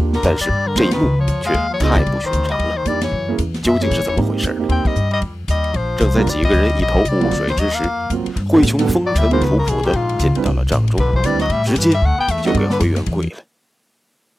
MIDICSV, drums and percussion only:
0, 0, Header, 1, 2, 480
1, 0, Start_track
1, 0, Key_signature, -3, "major"
1, 0, Tempo, 261894
1, 1875, Time_signature, 4, 2, 24, 8
1, 15326, Key_signature, 1, "major"
1, 24391, End_track
2, 0, Start_track
2, 0, Title_t, "Drums"
2, 237, Note_on_c, 9, 38, 49
2, 421, Note_off_c, 9, 38, 0
2, 422, Note_on_c, 9, 36, 20
2, 422, Note_on_c, 9, 44, 57
2, 422, Note_on_c, 9, 51, 59
2, 605, Note_off_c, 9, 36, 0
2, 606, Note_off_c, 9, 44, 0
2, 606, Note_off_c, 9, 51, 0
2, 714, Note_on_c, 9, 51, 60
2, 897, Note_off_c, 9, 51, 0
2, 902, Note_on_c, 9, 36, 23
2, 1086, Note_off_c, 9, 36, 0
2, 1382, Note_on_c, 9, 36, 16
2, 1388, Note_on_c, 9, 44, 48
2, 1388, Note_on_c, 9, 51, 55
2, 1565, Note_off_c, 9, 36, 0
2, 1571, Note_off_c, 9, 44, 0
2, 1571, Note_off_c, 9, 51, 0
2, 1670, Note_on_c, 9, 38, 70
2, 1672, Note_on_c, 9, 51, 63
2, 1854, Note_off_c, 9, 38, 0
2, 1856, Note_off_c, 9, 51, 0
2, 2339, Note_on_c, 9, 44, 56
2, 2339, Note_on_c, 9, 51, 63
2, 2342, Note_on_c, 9, 36, 20
2, 2522, Note_off_c, 9, 44, 0
2, 2522, Note_off_c, 9, 51, 0
2, 2525, Note_off_c, 9, 36, 0
2, 2635, Note_on_c, 9, 51, 39
2, 2818, Note_off_c, 9, 51, 0
2, 2822, Note_on_c, 9, 36, 23
2, 2826, Note_on_c, 9, 51, 53
2, 3005, Note_off_c, 9, 36, 0
2, 3009, Note_off_c, 9, 51, 0
2, 3299, Note_on_c, 9, 44, 52
2, 3299, Note_on_c, 9, 51, 57
2, 3302, Note_on_c, 9, 36, 25
2, 3482, Note_off_c, 9, 44, 0
2, 3482, Note_off_c, 9, 51, 0
2, 3486, Note_off_c, 9, 36, 0
2, 3594, Note_on_c, 9, 36, 57
2, 3599, Note_on_c, 9, 51, 41
2, 3778, Note_off_c, 9, 36, 0
2, 3782, Note_off_c, 9, 51, 0
2, 3784, Note_on_c, 9, 36, 20
2, 3784, Note_on_c, 9, 51, 49
2, 3967, Note_off_c, 9, 36, 0
2, 3967, Note_off_c, 9, 51, 0
2, 4268, Note_on_c, 9, 36, 18
2, 4270, Note_on_c, 9, 44, 55
2, 4270, Note_on_c, 9, 51, 55
2, 4451, Note_off_c, 9, 36, 0
2, 4453, Note_off_c, 9, 44, 0
2, 4453, Note_off_c, 9, 51, 0
2, 4555, Note_on_c, 9, 51, 43
2, 4738, Note_off_c, 9, 51, 0
2, 4748, Note_on_c, 9, 36, 15
2, 4754, Note_on_c, 9, 51, 49
2, 4932, Note_off_c, 9, 36, 0
2, 4938, Note_off_c, 9, 51, 0
2, 5232, Note_on_c, 9, 36, 21
2, 5233, Note_on_c, 9, 44, 46
2, 5233, Note_on_c, 9, 51, 51
2, 5415, Note_off_c, 9, 36, 0
2, 5416, Note_off_c, 9, 44, 0
2, 5416, Note_off_c, 9, 51, 0
2, 5522, Note_on_c, 9, 38, 67
2, 5524, Note_on_c, 9, 51, 59
2, 5706, Note_off_c, 9, 38, 0
2, 5707, Note_off_c, 9, 51, 0
2, 6196, Note_on_c, 9, 36, 20
2, 6204, Note_on_c, 9, 44, 59
2, 6204, Note_on_c, 9, 51, 67
2, 6379, Note_off_c, 9, 36, 0
2, 6387, Note_off_c, 9, 44, 0
2, 6387, Note_off_c, 9, 51, 0
2, 6491, Note_on_c, 9, 38, 46
2, 6493, Note_on_c, 9, 51, 40
2, 6674, Note_off_c, 9, 38, 0
2, 6676, Note_off_c, 9, 51, 0
2, 6680, Note_on_c, 9, 36, 20
2, 6683, Note_on_c, 9, 51, 49
2, 6863, Note_off_c, 9, 36, 0
2, 6866, Note_off_c, 9, 51, 0
2, 7161, Note_on_c, 9, 36, 19
2, 7171, Note_on_c, 9, 44, 51
2, 7171, Note_on_c, 9, 51, 53
2, 7345, Note_off_c, 9, 36, 0
2, 7354, Note_off_c, 9, 44, 0
2, 7354, Note_off_c, 9, 51, 0
2, 7460, Note_on_c, 9, 51, 38
2, 7642, Note_on_c, 9, 36, 23
2, 7643, Note_off_c, 9, 51, 0
2, 7650, Note_on_c, 9, 51, 51
2, 7825, Note_off_c, 9, 36, 0
2, 7833, Note_off_c, 9, 51, 0
2, 8121, Note_on_c, 9, 36, 22
2, 8124, Note_on_c, 9, 44, 56
2, 8124, Note_on_c, 9, 51, 61
2, 8304, Note_off_c, 9, 36, 0
2, 8308, Note_off_c, 9, 44, 0
2, 8308, Note_off_c, 9, 51, 0
2, 8598, Note_on_c, 9, 36, 23
2, 8604, Note_on_c, 9, 51, 52
2, 8782, Note_off_c, 9, 36, 0
2, 8787, Note_off_c, 9, 51, 0
2, 8890, Note_on_c, 9, 36, 73
2, 8896, Note_on_c, 9, 51, 65
2, 9073, Note_off_c, 9, 36, 0
2, 9079, Note_off_c, 9, 51, 0
2, 9083, Note_on_c, 9, 44, 48
2, 9266, Note_off_c, 9, 44, 0
2, 9364, Note_on_c, 9, 51, 39
2, 9547, Note_off_c, 9, 51, 0
2, 9559, Note_on_c, 9, 36, 20
2, 9560, Note_on_c, 9, 51, 59
2, 9742, Note_off_c, 9, 36, 0
2, 9743, Note_off_c, 9, 51, 0
2, 10040, Note_on_c, 9, 36, 19
2, 10043, Note_on_c, 9, 44, 61
2, 10043, Note_on_c, 9, 51, 60
2, 10223, Note_off_c, 9, 36, 0
2, 10227, Note_off_c, 9, 44, 0
2, 10227, Note_off_c, 9, 51, 0
2, 10335, Note_on_c, 9, 51, 41
2, 10518, Note_off_c, 9, 51, 0
2, 10518, Note_on_c, 9, 36, 18
2, 10522, Note_on_c, 9, 51, 51
2, 10702, Note_off_c, 9, 36, 0
2, 10705, Note_off_c, 9, 51, 0
2, 11002, Note_on_c, 9, 36, 21
2, 11004, Note_on_c, 9, 44, 56
2, 11004, Note_on_c, 9, 51, 53
2, 11186, Note_off_c, 9, 36, 0
2, 11187, Note_off_c, 9, 44, 0
2, 11187, Note_off_c, 9, 51, 0
2, 11484, Note_on_c, 9, 36, 18
2, 11489, Note_on_c, 9, 51, 53
2, 11668, Note_off_c, 9, 36, 0
2, 11672, Note_off_c, 9, 51, 0
2, 11778, Note_on_c, 9, 36, 74
2, 11789, Note_on_c, 9, 51, 69
2, 11961, Note_off_c, 9, 36, 0
2, 11972, Note_on_c, 9, 44, 49
2, 11973, Note_off_c, 9, 51, 0
2, 12155, Note_off_c, 9, 44, 0
2, 12269, Note_on_c, 9, 51, 40
2, 12443, Note_on_c, 9, 36, 24
2, 12448, Note_off_c, 9, 51, 0
2, 12448, Note_on_c, 9, 51, 50
2, 12626, Note_off_c, 9, 36, 0
2, 12631, Note_off_c, 9, 51, 0
2, 12732, Note_on_c, 9, 36, 39
2, 12916, Note_off_c, 9, 36, 0
2, 12921, Note_on_c, 9, 36, 17
2, 12924, Note_on_c, 9, 44, 48
2, 12924, Note_on_c, 9, 51, 63
2, 13104, Note_off_c, 9, 36, 0
2, 13107, Note_off_c, 9, 44, 0
2, 13107, Note_off_c, 9, 51, 0
2, 13217, Note_on_c, 9, 51, 39
2, 13400, Note_off_c, 9, 51, 0
2, 13401, Note_on_c, 9, 36, 17
2, 13403, Note_on_c, 9, 51, 47
2, 13584, Note_off_c, 9, 36, 0
2, 13586, Note_off_c, 9, 51, 0
2, 13694, Note_on_c, 9, 38, 45
2, 13877, Note_off_c, 9, 38, 0
2, 13880, Note_on_c, 9, 36, 25
2, 13882, Note_on_c, 9, 44, 54
2, 13882, Note_on_c, 9, 51, 65
2, 14063, Note_off_c, 9, 36, 0
2, 14066, Note_off_c, 9, 44, 0
2, 14066, Note_off_c, 9, 51, 0
2, 14175, Note_on_c, 9, 51, 42
2, 14358, Note_off_c, 9, 51, 0
2, 14360, Note_on_c, 9, 36, 17
2, 14363, Note_on_c, 9, 51, 47
2, 14543, Note_off_c, 9, 36, 0
2, 14546, Note_off_c, 9, 51, 0
2, 14841, Note_on_c, 9, 36, 16
2, 14847, Note_on_c, 9, 44, 48
2, 14847, Note_on_c, 9, 51, 57
2, 15025, Note_off_c, 9, 36, 0
2, 15030, Note_off_c, 9, 44, 0
2, 15030, Note_off_c, 9, 51, 0
2, 15139, Note_on_c, 9, 51, 41
2, 15323, Note_off_c, 9, 51, 0
2, 15323, Note_on_c, 9, 36, 26
2, 15333, Note_on_c, 9, 51, 59
2, 15506, Note_off_c, 9, 36, 0
2, 15517, Note_off_c, 9, 51, 0
2, 15806, Note_on_c, 9, 36, 27
2, 15818, Note_on_c, 9, 44, 61
2, 15818, Note_on_c, 9, 51, 73
2, 15989, Note_off_c, 9, 36, 0
2, 16001, Note_off_c, 9, 44, 0
2, 16001, Note_off_c, 9, 51, 0
2, 16105, Note_on_c, 9, 38, 46
2, 16106, Note_on_c, 9, 51, 67
2, 16287, Note_on_c, 9, 36, 20
2, 16288, Note_off_c, 9, 38, 0
2, 16290, Note_off_c, 9, 51, 0
2, 16470, Note_off_c, 9, 36, 0
2, 16768, Note_on_c, 9, 36, 16
2, 16780, Note_on_c, 9, 44, 52
2, 16780, Note_on_c, 9, 51, 64
2, 16952, Note_off_c, 9, 36, 0
2, 16963, Note_off_c, 9, 44, 0
2, 16963, Note_off_c, 9, 51, 0
2, 17063, Note_on_c, 9, 51, 46
2, 17246, Note_off_c, 9, 51, 0
2, 17247, Note_on_c, 9, 36, 21
2, 17254, Note_on_c, 9, 51, 58
2, 17430, Note_off_c, 9, 36, 0
2, 17437, Note_off_c, 9, 51, 0
2, 17727, Note_on_c, 9, 36, 20
2, 17733, Note_on_c, 9, 44, 60
2, 17733, Note_on_c, 9, 51, 70
2, 17910, Note_off_c, 9, 36, 0
2, 17916, Note_off_c, 9, 44, 0
2, 17916, Note_off_c, 9, 51, 0
2, 18021, Note_on_c, 9, 51, 52
2, 18205, Note_off_c, 9, 51, 0
2, 18205, Note_on_c, 9, 36, 26
2, 18206, Note_on_c, 9, 51, 56
2, 18388, Note_off_c, 9, 36, 0
2, 18389, Note_off_c, 9, 51, 0
2, 18497, Note_on_c, 9, 51, 45
2, 18680, Note_off_c, 9, 51, 0
2, 18681, Note_on_c, 9, 36, 19
2, 18684, Note_on_c, 9, 44, 59
2, 18684, Note_on_c, 9, 51, 64
2, 18865, Note_off_c, 9, 36, 0
2, 18867, Note_off_c, 9, 44, 0
2, 18867, Note_off_c, 9, 51, 0
2, 18972, Note_on_c, 9, 51, 48
2, 19155, Note_off_c, 9, 51, 0
2, 19163, Note_on_c, 9, 36, 18
2, 19165, Note_on_c, 9, 51, 64
2, 19346, Note_off_c, 9, 36, 0
2, 19349, Note_off_c, 9, 51, 0
2, 19638, Note_on_c, 9, 36, 21
2, 19644, Note_on_c, 9, 44, 57
2, 19644, Note_on_c, 9, 51, 68
2, 19822, Note_off_c, 9, 36, 0
2, 19827, Note_off_c, 9, 44, 0
2, 19827, Note_off_c, 9, 51, 0
2, 19934, Note_on_c, 9, 51, 45
2, 20115, Note_on_c, 9, 36, 23
2, 20117, Note_off_c, 9, 51, 0
2, 20117, Note_on_c, 9, 51, 64
2, 20299, Note_off_c, 9, 36, 0
2, 20301, Note_off_c, 9, 51, 0
2, 20404, Note_on_c, 9, 36, 46
2, 20587, Note_off_c, 9, 36, 0
2, 20592, Note_on_c, 9, 36, 22
2, 20593, Note_on_c, 9, 44, 57
2, 20593, Note_on_c, 9, 51, 73
2, 20775, Note_off_c, 9, 36, 0
2, 20776, Note_off_c, 9, 44, 0
2, 20776, Note_off_c, 9, 51, 0
2, 20881, Note_on_c, 9, 38, 35
2, 20882, Note_on_c, 9, 51, 49
2, 21064, Note_off_c, 9, 38, 0
2, 21066, Note_off_c, 9, 51, 0
2, 21068, Note_on_c, 9, 36, 25
2, 21071, Note_on_c, 9, 51, 59
2, 21251, Note_off_c, 9, 36, 0
2, 21254, Note_off_c, 9, 51, 0
2, 21550, Note_on_c, 9, 36, 21
2, 21550, Note_on_c, 9, 44, 56
2, 21550, Note_on_c, 9, 51, 66
2, 21733, Note_off_c, 9, 36, 0
2, 21733, Note_off_c, 9, 44, 0
2, 21733, Note_off_c, 9, 51, 0
2, 21840, Note_on_c, 9, 51, 68
2, 22023, Note_off_c, 9, 51, 0
2, 22028, Note_on_c, 9, 36, 20
2, 22211, Note_off_c, 9, 36, 0
2, 22509, Note_on_c, 9, 36, 22
2, 22512, Note_on_c, 9, 44, 54
2, 22512, Note_on_c, 9, 51, 68
2, 22669, Note_on_c, 9, 38, 30
2, 22692, Note_off_c, 9, 36, 0
2, 22695, Note_off_c, 9, 44, 0
2, 22695, Note_off_c, 9, 51, 0
2, 22810, Note_on_c, 9, 51, 46
2, 22831, Note_off_c, 9, 38, 0
2, 22831, Note_on_c, 9, 38, 46
2, 22990, Note_on_c, 9, 36, 23
2, 22993, Note_off_c, 9, 51, 0
2, 22993, Note_on_c, 9, 51, 63
2, 23014, Note_off_c, 9, 38, 0
2, 23173, Note_off_c, 9, 36, 0
2, 23177, Note_off_c, 9, 51, 0
2, 23278, Note_on_c, 9, 38, 59
2, 23462, Note_off_c, 9, 38, 0
2, 23467, Note_on_c, 9, 36, 19
2, 23467, Note_on_c, 9, 44, 53
2, 23467, Note_on_c, 9, 51, 75
2, 23650, Note_off_c, 9, 36, 0
2, 23650, Note_off_c, 9, 44, 0
2, 23650, Note_off_c, 9, 51, 0
2, 23753, Note_on_c, 9, 38, 41
2, 23755, Note_on_c, 9, 51, 50
2, 23936, Note_off_c, 9, 38, 0
2, 23938, Note_off_c, 9, 51, 0
2, 23941, Note_on_c, 9, 51, 65
2, 23946, Note_on_c, 9, 36, 26
2, 24125, Note_off_c, 9, 51, 0
2, 24129, Note_off_c, 9, 36, 0
2, 24238, Note_on_c, 9, 51, 44
2, 24391, Note_off_c, 9, 51, 0
2, 24391, End_track
0, 0, End_of_file